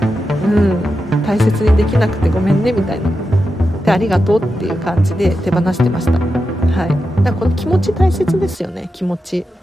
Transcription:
0.02 A2
0.30 D3
0.57 F2
0.85 D2
1.12 D3
1.40 A2
1.67 D2
1.95 A2
2.22 E2
2.50 D3
2.77 G2
3.05 E2
3.32 G2
3.60 E2
3.87 E3
4.15 G2
4.42 B2
4.70 E3
4.97 G2
5.25 E2
5.52 E3
5.80 B2
6.07 E2
6.35 B2
6.62 E2
6.90 D3
7.17 G2
7.45 E2
7.73 G2
8.00 E2
8.28 E3

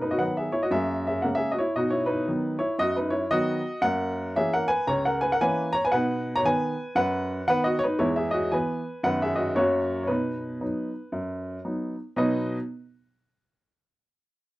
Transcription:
Already playing: B2 C#4 D#4 A#4
0.01 D#4 B4
0.11 F#4 D#5
0.18 D#3 F#3 B3 B4 F#5
0.37 G#4 E5
0.52 E4 C#5
0.63 F#4 D#5
0.71 F#2 A#3 G#4 E5
1.07 G#4 E5
1.22 C#3 G#3 A#3 A#4 F#5
1.35 G#4 E5
1.52 F#4 D#5
1.58 E4 C#5
1.76 B2 D#4 F#4 D#5
1.90 E4 C#5
2.06 D#4 B4
2.27 D#3 F#3 B3
2.59 E4 C#5
2.79 F#2 F#4 D#5
2.96 D#4 B4
3.10 E4 C#5
3.31 D#3 F#3 B3 F#4 D#5
3.82 F#2 A#3 A#4 F#5
4.36 E3 A#3 C#4 G#4 E5
4.53 A#4 F#5
4.68 B4 G#5
4.87 C#2 C#5 A#5
5.05 A#4 F#5
5.21 B4 G#5
5.32 A#4 F#5
5.41 E3 A#3 C#4 B4 G#5
5.73 C#5 A#5
5.85 B4 G#5
5.92 B2 D#4 B4 F#5
6.36 C#5 A#5
6.45 D#3 B3 B4 G#5
6.95 F#2 B4 F#5
7.48 D#3 B3 B4 F#5
7.64 F#4 D#5
7.79 C#5
7.84 D#4 B4
7.99 E2 G#3 E4 C#5
8.16 G#4 E5
8.31 F#4 D#5
8.51 E3 B3 B4 G#5
9.03 F#2 D#3 B3 B4 F#5
9.22 G#4 E5
9.35 F#4 D#5
9.55 F#2 F#3 A#3 C#4 F#4 C#5
10.03 C#5
10.07 B2 D#4 B4
10.61 F#3 B3 D#4
11.12 F#2
11.65 F#3 B3 D#4
12.16 B2 F#3 D#4 F#4 B4 D#5

